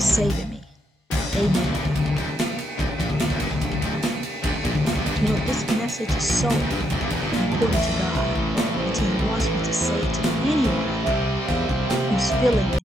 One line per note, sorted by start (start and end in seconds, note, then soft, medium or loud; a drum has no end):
0.09 0.19 D1 medium
0.09 0.18 D2 loud
0.09 kick loud
0.19 0.30 D1 medium
0.19 0.30 D2 medium
0.30 kick loud
0.30 crash medium
1.11 1.22 D1 loud
1.11 1.22 D2 loud
1.11 kick loud
1.11 crash loud
1.24 muted distorted electric guitar stroke medium
1.24 muted fingered electric bass stroke soft
1.33 1.43 A#1 loud
1.33 1.44 A#2 loud
1.33 kick loud
1.33 ride medium
1.43 1.54 D1 medium
1.43 1.54 D2 medium
1.43 kick medium
1.54 1.64 D1 medium
1.54 1.64 D2 medium
1.54 snare loud
1.54 ride loud
1.64 1.74 D1 medium
1.64 1.75 D2 loud
1.64 kick loud
1.72 1.85 G1 medium
1.72 1.83 G2 loud
1.72 kick medium
1.72 ride medium
1.76 1.84 G2 loud
1.85 1.95 D1 medium
1.85 1.95 D2 medium
1.85 kick medium
1.96 2.05 D1 medium
1.96 2.06 D2 medium
1.96 kick medium
1.96 ride loud
2.06 2.16 D1 medium
2.06 2.15 D2 medium
2.06 kick medium
2.16 2.26 D1 medium
2.16 2.26 D2 loud
2.16 kick medium
2.16 ride medium
2.39 snare loud
2.39 ride loud
2.59 ride medium
2.79 2.89 D1 medium
2.79 2.86 D2 loud
2.79 kick loud
2.79 ride loud
2.88 muted distorted electric guitar stroke medium
2.88 muted fingered electric bass stroke soft
2.99 3.09 A#1 loud
2.99 3.09 A#2 loud
2.99 kick loud
2.99 ride medium
3.09 3.19 D1 medium
3.09 3.19 D2 medium
3.09 kick medium
3.20 3.30 D1 medium
3.20 3.29 D2 medium
3.20 snare loud
3.20 ride loud
3.30 3.40 D1 medium
3.30 3.40 D2 loud
3.30 kick loud
3.40 3.50 G1 loud
3.40 3.51 G2 loud
3.40 kick medium
3.40 ride medium
3.51 3.61 D1 medium
3.51 3.60 D2 medium
3.51 kick medium
3.61 3.71 D1 medium
3.61 3.70 D2 medium
3.61 kick loud
3.61 ride loud
3.72 3.81 D1 medium
3.72 3.80 D2 medium
3.72 kick medium
3.82 3.92 D1 loud
3.82 3.91 D2 loud
3.82 kick medium
3.82 ride medium
4.03 snare loud
4.03 ride loud
4.23 ride medium
4.43 4.54 D1 loud
4.43 4.53 D2 loud
4.43 kick loud
4.43 ride loud
4.55 muted distorted electric guitar stroke medium
4.55 muted fingered electric bass stroke soft
4.64 4.74 A#1 loud
4.64 4.74 A#2 loud
4.64 kick loud
4.64 ride medium
4.75 4.85 D1 medium
4.75 4.84 D2 medium
4.75 kick medium
4.85 4.95 D1 medium
4.85 4.95 D2 medium
4.85 snare loud
4.85 ride loud
4.96 5.05 D1 medium
4.96 5.05 D2 loud
4.96 kick loud
5.06 5.16 G1 medium
5.06 5.16 G2 loud
5.06 kick medium
5.06 ride medium
5.16 5.26 D1 medium
5.16 5.25 D2 medium
5.16 kick medium
5.27 5.36 D1 medium
5.27 5.37 D2 medium
5.27 kick loud
5.27 ride loud
5.37 5.47 D1 medium
5.37 5.45 D2 medium
5.37 kick medium
5.47 5.57 D1 medium
5.47 5.57 D2 loud
5.47 kick medium
5.47 ride medium
5.68 snare loud
5.68 ride loud
5.88 ride medium
6.09 6.19 D1 loud
6.09 6.18 D2 loud
6.09 kick loud
6.09 ride loud
6.19 muted distorted electric guitar stroke medium
6.19 muted fingered electric bass stroke soft
6.29 6.39 A#1 loud
6.29 6.39 A#2 loud
6.29 kick loud
6.29 ride medium
6.39 6.49 D1 medium
6.39 6.49 D2 medium
6.39 kick medium
6.49 6.59 D1 medium
6.49 6.60 D2 medium
6.49 snare loud
6.49 ride loud
6.60 6.70 D1 medium
6.60 6.71 D2 loud
6.60 kick loud
6.71 6.80 G1 loud
6.71 6.81 G2 loud
6.71 kick medium
6.71 ride medium
6.81 6.91 D1 medium
6.81 6.91 D2 medium
6.81 kick medium
6.90 7.01 F1 medium
6.90 7.01 F2 loud
6.90 kick loud
6.90 ride loud
7.01 7.11 G1 medium
7.01 7.11 G2 medium
7.01 kick medium
7.10 7.22 E1 medium
7.10 7.22 E2 loud
7.10 kick medium
7.10 ride medium
7.22 7.32 G1 loud
7.22 7.32 G2 loud
7.32 7.52 A#1 loud
7.32 7.53 A#2 loud
7.32 7.71 F4 medium
7.32 7.75 D5 medium
7.32 snare medium
7.52 7.63 D1 loud
7.52 7.63 D2 loud
7.52 mid tom loud
7.62 7.74 E1 medium
7.62 7.73 E2 loud
7.62 floor tom loud
7.72 8.03 A1 loud
7.72 7.93 A2 loud
7.72 7.94 E3 loud
7.72 7.95 A3 loud
7.72 8.12 A4 medium
7.72 8.12 E5 loud
7.72 kick loud
7.72 crash loud
7.72 china medium
7.94 8.15 A2 medium
7.94 8.15 E3 medium
7.94 8.16 A3 loud
8.13 8.30 C2 medium
8.13 8.37 A2 medium
8.13 8.37 E3 loud
8.13 8.38 A3 loud
8.13 8.53 A4 medium
8.13 8.59 E5 medium
8.13 kick medium
8.13 china medium
8.36 8.51 A1 medium
8.36 8.55 A2 medium
8.36 8.57 E3 loud
8.36 8.58 A3 loud
8.36 kick medium
8.55 8.71 A2 loud
8.55 8.77 A2 medium
8.55 8.78 E3 medium
8.55 8.78 A4 medium
8.55 8.78 D5 medium
8.55 snare loud
8.55 china medium
8.59 8.78 A3 medium
8.76 8.92 A1 medium
8.76 8.98 A2 medium
8.76 8.99 E3 medium
8.76 8.99 A3 medium
8.76 9.18 E4 medium
8.76 9.20 C5 medium
8.98 9.13 A1 loud
8.98 9.19 A2 loud
8.98 9.20 E3 loud
8.98 9.20 A3 loud
8.98 kick medium
8.98 china medium
9.19 9.34 A1 loud
9.19 9.38 A2 medium
9.19 9.40 E3 loud
9.19 9.40 A3 loud
9.19 9.39 C4 medium
9.19 9.39 A4 medium
9.19 kick medium
9.39 9.69 A1 loud
9.39 9.60 A2 loud
9.39 9.61 E3 loud
9.39 9.60 A3 loud
9.39 9.79 E4 medium
9.39 9.84 B4 loud
9.39 kick loud
9.39 china medium
9.61 9.79 A2 medium
9.61 9.82 E3 medium
9.61 9.81 A3 medium
9.80 9.96 E2 medium
9.80 10.03 A2 medium
9.80 10.05 E3 medium
9.80 10.04 A3 medium
9.80 10.60 E4 medium
9.80 10.62 C5 medium
9.80 china medium
10.03 10.18 A1 medium
10.03 10.23 A2 medium
10.03 10.24 E3 loud
10.03 10.24 A3 loud
10.03 kick medium
10.23 10.39 A1 loud
10.23 10.44 A2 medium
10.23 10.46 E3 medium
10.23 10.45 A3 medium
10.23 snare loud
10.23 china medium
10.44 10.59 D2 medium
10.44 10.65 A2 medium
10.44 10.66 E3 medium
10.44 10.66 A3 loud
10.63 10.80 A1 loud
10.63 10.85 A2 loud
10.63 10.87 E3 loud
10.63 10.86 A3 loud
10.63 11.04 E4 medium
10.63 11.07 C5 medium
10.63 kick medium
10.63 china medium
10.86 11.01 A1 medium
10.86 11.06 A2 medium
10.86 11.08 E3 loud
10.86 11.06 A3 loud
11.03 11.43 G4 medium
11.03 11.44 E5 loud
11.03 china medium
11.07 11.36 C2 loud
11.07 11.28 C3 loud
11.07 11.28 G3 loud
11.07 11.29 C4 loud
11.07 kick loud
11.28 11.49 C3 medium
11.28 11.49 G3 medium
11.28 11.50 C4 loud
11.46 11.63 E2 loud
11.46 11.69 C3 medium
11.46 11.70 G3 loud
11.46 11.86 C5 medium
11.46 11.90 F5 loud
11.46 kick medium
11.46 china medium
11.51 11.71 C4 medium
11.69 11.85 C2 medium
11.69 11.90 C3 medium
11.69 11.92 G3 loud
11.69 11.91 C4 loud
11.69 kick medium
11.88 12.05 C3 loud
11.88 12.11 C3 medium
11.88 12.13 G3 medium
11.88 12.12 C4 medium
11.88 12.08 C5 medium
11.88 12.10 G5 loud
11.88 snare loud
11.88 china medium
12.09 12.26 C2 medium
12.09 12.30 C3 medium
12.09 12.29 A4 medium
12.09 12.31 F5 loud
12.13 12.32 G3 medium
12.13 12.32 C4 medium
12.28 12.50 C3 loud
12.28 12.49 G4 medium
12.28 12.51 E5 medium
12.28 kick medium
12.28 china medium
12.32 12.47 C2 medium
12.32 12.52 G3 loud
12.32 12.52 C4 loud
12.49 12.67 C2 loud
12.49 12.72 C3 medium
12.49 12.74 G3 medium
12.49 12.73 C4 loud
12.49 12.67 F4 medium
12.49 12.72 D5 medium
12.49 kick medium
12.68 12.79 E4 medium
12.68 12.79 C5 loud
12.73 12.79 C2 loud
12.73 12.79 C3 loud
12.73 12.79 G3 loud
12.73 12.79 C4 loud
12.73 kick loud
12.73 china medium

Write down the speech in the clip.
saving me. Amen. You know, this message is so important to God until He wants me to say to anyone who's feeling